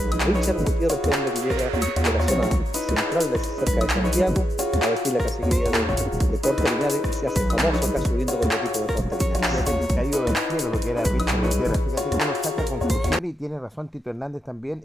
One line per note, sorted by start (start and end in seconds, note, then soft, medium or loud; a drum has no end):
0.00 0.52 B1 loud
0.00 9.89 G#4 medium
0.00 0.11 B4 medium
0.00 13.19 C#5 medium
0.00 0.67 B5 medium
0.12 0.18 D#4 medium
0.12 0.18 E4 medium
0.12 0.18 B4 medium
0.12 closed hi-hat medium
0.12 high woodblock medium
0.12 shaker soft
0.20 clap loud
0.20 closed hi-hat medium
0.20 shaker soft
0.35 0.66 D#4 medium
0.35 0.66 E4 medium
0.35 0.66 B4 medium
0.35 0.43 C#5 medium
0.35 shaker soft
0.43 open hi-hat loud
0.43 shaker medium
0.58 0.64 G#1 medium
0.58 shaker soft
0.66 kick loud
0.66 closed hi-hat medium
0.66 noise sweep medium
0.66 shaker medium
0.81 shaker soft
0.89 1.70 F4 loud
0.89 1.70 F#4 medium
0.89 1.70 C#5 loud
0.89 open hi-hat loud
0.89 shaker medium
1.04 1.10 D#2 loud
1.04 cross-stick medium
1.04 closed hi-hat medium
1.04 shaker soft
1.13 clap loud
1.13 shaker medium
1.27 closed hi-hat soft
1.27 shaker soft
1.36 open hi-hat medium
1.36 shaker medium
1.43 2.51 A#5 medium
1.50 1.58 A#4 medium
1.50 kick medium
1.50 cross-stick medium
1.50 shaker soft
1.59 closed hi-hat medium
1.59 shaker medium
1.73 1.88 D#2 loud
1.73 1.79 F4 medium
1.73 1.79 F#4 medium
1.73 1.79 C#5 medium
1.73 shaker soft
1.82 1.95 C#5 loud
1.82 open hi-hat loud
1.82 high woodblock medium
1.82 shaker medium
1.96 2.30 D#2 medium
1.96 2.02 F4 medium
1.96 2.02 F#4 medium
1.96 2.02 C#5 medium
1.96 closed hi-hat medium
1.96 shaker soft
2.05 clap loud
2.05 closed hi-hat medium
2.05 shaker soft
2.19 2.50 F4 medium
2.19 2.50 F#4 medium
2.19 2.50 C#5 medium
2.19 cross-stick medium
2.19 shaker soft
2.28 2.46 A#1 loud
2.28 2.57 C#5 loud
2.28 cross-stick medium
2.28 open hi-hat loud
2.28 shaker loud
2.43 cross-stick medium
2.43 shaker soft
2.51 2.62 C#2 loud
2.51 kick loud
2.51 closed hi-hat medium
2.51 shaker medium
2.66 shaker soft
2.74 3.55 D#4 loud
2.74 3.55 E4 medium
2.74 3.55 B4 loud
2.74 4.36 B5 medium
2.74 open hi-hat loud
2.74 shaker medium
2.89 2.95 C#2 medium
2.89 cross-stick medium
2.89 closed hi-hat medium
2.89 shaker soft
2.97 clap loud
2.97 shaker medium
3.12 closed hi-hat soft
3.12 shaker soft
3.20 open hi-hat loud
3.20 shaker medium
3.35 kick medium
3.35 cross-stick medium
3.35 shaker soft
3.44 closed hi-hat medium
3.44 shaker soft
3.58 3.64 D#4 medium
3.58 3.64 E4 medium
3.58 3.64 B4 medium
3.58 shaker soft
3.67 4.21 B1 loud
3.67 3.80 B4 medium
3.67 kick loud
3.67 open hi-hat loud
3.67 shaker medium
3.81 3.87 D#4 medium
3.81 3.87 E4 medium
3.81 3.87 B4 medium
3.81 closed hi-hat medium
3.81 high woodblock medium
3.81 shaker soft
3.90 clap loud
3.90 closed hi-hat medium
3.90 shaker soft
4.04 4.35 D#4 medium
4.04 4.35 E4 medium
4.04 4.35 B4 medium
4.04 4.12 C#5 medium
4.04 shaker soft
4.13 open hi-hat loud
4.13 shaker loud
4.27 4.33 G#1 medium
4.27 shaker soft
4.35 kick loud
4.35 closed hi-hat medium
4.35 shaker medium
4.50 shaker soft
4.59 5.39 F4 loud
4.59 5.39 F#4 medium
4.59 5.39 C#5 loud
4.59 open hi-hat loud
4.59 shaker loud
4.73 4.80 D#2 loud
4.73 6.21 A#5 medium
4.73 cross-stick medium
4.73 closed hi-hat medium
4.73 shaker soft
4.82 clap loud
4.82 shaker medium
4.97 closed hi-hat soft
4.97 shaker soft
5.05 open hi-hat medium
5.05 shaker loud
5.19 5.28 A#4 medium
5.19 kick medium
5.19 cross-stick medium
5.19 shaker soft
5.28 closed hi-hat medium
5.28 shaker medium
5.43 5.58 D#2 medium
5.43 5.49 F4 medium
5.43 5.49 F#4 medium
5.43 5.49 C#5 medium
5.43 shaker soft
5.51 5.86 C#5 loud
5.51 kick loud
5.51 open hi-hat loud
5.51 shaker medium
5.66 5.90 D#2 medium
5.66 5.72 F4 medium
5.66 5.72 F#4 medium
5.66 5.72 C#5 medium
5.66 closed hi-hat medium
5.66 shaker soft
5.74 clap loud
5.74 closed hi-hat medium
5.74 shaker medium
5.89 5.95 D#1 medium
5.89 6.19 F4 medium
5.89 6.19 F#4 medium
5.89 5.94 C#5 medium
5.89 6.19 C#5 medium
5.89 kick medium
5.89 shaker soft
5.97 6.08 F#2 loud
5.97 6.07 C#5 medium
5.97 open hi-hat medium
5.97 shaker loud
6.12 6.18 D#1 medium
6.12 shaker soft
6.20 6.31 C#2 loud
6.20 kick loud
6.20 closed hi-hat medium
6.20 shaker soft
6.35 shaker soft
6.43 7.24 D#4 loud
6.43 7.24 E4 medium
6.43 7.24 B4 loud
6.43 open hi-hat loud
6.43 shaker loud
6.58 6.64 C#2 loud
6.58 8.05 B5 medium
6.58 cross-stick medium
6.58 closed hi-hat medium
6.58 shaker soft
6.66 clap loud
6.66 shaker medium
6.81 closed hi-hat soft
6.81 shaker soft
6.90 open hi-hat medium
6.90 shaker loud
7.04 kick medium
7.04 cross-stick medium
7.04 shaker soft
7.12 closed hi-hat medium
7.12 shaker medium
7.27 7.33 D#4 medium
7.27 7.33 E4 medium
7.27 7.33 B4 medium
7.27 shaker soft
7.36 7.90 B1 loud
7.36 7.49 B4 loud
7.36 kick loud
7.36 open hi-hat loud
7.36 shaker loud
7.50 7.56 D#4 medium
7.50 7.56 E4 medium
7.50 7.56 B4 medium
7.50 closed hi-hat medium
7.50 high woodblock medium
7.50 shaker soft
7.59 clap loud
7.59 closed hi-hat medium
7.59 shaker medium
7.73 8.04 D#4 medium
7.73 8.04 E4 medium
7.73 8.04 B4 medium
7.73 7.81 C#5 medium
7.73 shaker soft
7.82 open hi-hat medium
7.82 shaker loud
7.96 8.03 G#1 medium
7.96 shaker soft
8.05 kick loud
8.05 closed hi-hat medium
8.05 shaker medium
8.20 shaker soft
8.28 9.08 F4 loud
8.28 9.08 F#4 medium
8.28 9.08 C#5 loud
8.28 open hi-hat loud
8.28 shaker medium
8.42 8.49 D#2 loud
8.42 cross-stick medium
8.42 closed hi-hat medium
8.42 shaker soft
8.51 clap loud
8.51 shaker soft
8.66 closed hi-hat soft
8.66 shaker soft
8.74 open hi-hat medium
8.74 shaker medium
8.89 8.97 A#4 medium
8.89 9.90 A#5 medium
8.89 kick medium
8.89 cross-stick medium
8.89 shaker soft
8.97 9.08 D#1 medium
8.97 closed hi-hat medium
8.97 shaker medium
9.12 9.18 F4 medium
9.12 9.18 F#4 medium
9.12 9.18 C#5 medium
9.12 shaker soft
9.20 9.34 C#5 loud
9.20 kick loud
9.20 open hi-hat loud
9.20 shaker medium
9.35 9.63 A#1 loud
9.35 9.65 F4 loud
9.35 9.65 F#4 medium
9.35 9.65 C#5 loud
9.35 closed hi-hat medium
9.35 shaker soft
9.43 clap loud
9.43 closed hi-hat medium
9.43 shaker medium
9.58 kick medium
9.58 shaker soft
9.66 9.85 D#2 loud
9.66 9.77 F4 medium
9.66 9.77 F#4 medium
9.66 9.95 C#5 loud
9.66 9.77 C#5 loud
9.66 open hi-hat medium
9.66 shaker loud
9.82 shaker soft
9.89 10.00 C#2 loud
9.89 13.19 G#4 medium
9.89 kick loud
9.89 closed hi-hat medium
9.89 shaker medium
10.04 shaker soft
10.12 10.93 D#4 loud
10.12 10.93 E4 medium
10.12 10.93 B4 loud
10.12 open hi-hat loud
10.12 shaker medium
10.27 10.33 C#2 loud
10.27 cross-stick medium
10.27 closed hi-hat medium
10.27 shaker soft
10.36 clap loud
10.36 shaker medium
10.50 closed hi-hat soft
10.50 shaker soft
10.59 open hi-hat medium
10.59 shaker medium
10.73 11.74 B5 medium
10.73 kick medium
10.73 cross-stick medium
10.73 shaker soft
10.82 closed hi-hat medium
10.82 shaker medium
10.96 11.02 D#4 medium
10.96 11.02 E4 medium
10.96 11.02 B4 medium
10.96 shaker soft
11.05 11.59 B1 loud
11.05 11.19 B4 loud
11.05 kick loud
11.05 open hi-hat loud
11.05 shaker medium
11.19 11.26 D#4 medium
11.19 11.26 E4 medium
11.19 11.26 B4 medium
11.19 closed hi-hat medium
11.19 high woodblock medium
11.19 shaker soft
11.28 clap loud
11.28 closed hi-hat medium
11.28 shaker medium
11.43 11.73 D#4 medium
11.43 11.73 E4 medium
11.43 11.73 B4 medium
11.43 11.51 C#5 medium
11.43 shaker soft
11.51 open hi-hat medium
11.51 shaker medium
11.65 11.72 G#1 medium
11.65 shaker soft
11.74 kick loud
11.74 closed hi-hat medium
11.74 shaker soft
11.89 shaker soft
11.97 12.78 F4 loud
11.97 12.78 F#4 medium
11.97 12.78 C#5 loud
11.97 open hi-hat loud
11.97 shaker medium
12.12 12.18 D#2 loud
12.12 cross-stick medium
12.12 closed hi-hat medium
12.12 shaker soft
12.17 13.19 A#5 medium
12.17 clap loud
12.21 shaker medium
12.35 closed hi-hat soft
12.35 shaker soft
12.43 open hi-hat medium
12.43 shaker medium
12.58 12.66 A#4 medium
12.58 kick medium
12.58 cross-stick medium
12.58 shaker soft
12.67 closed hi-hat medium
12.67 shaker medium
12.81 12.96 D#2 medium
12.81 12.87 F4 medium
12.81 12.87 F#4 medium
12.81 12.87 C#5 medium
12.81 shaker soft
12.90 13.19 C#5 medium
12.90 kick loud
12.90 open hi-hat loud
12.90 shaker medium
13.04 13.19 D#2 medium
13.04 13.10 F4 medium
13.04 13.10 F#4 medium
13.04 13.10 C#5 loud
13.04 closed hi-hat medium
13.04 shaker soft
13.13 clap loud
13.13 closed hi-hat medium
13.13 shaker soft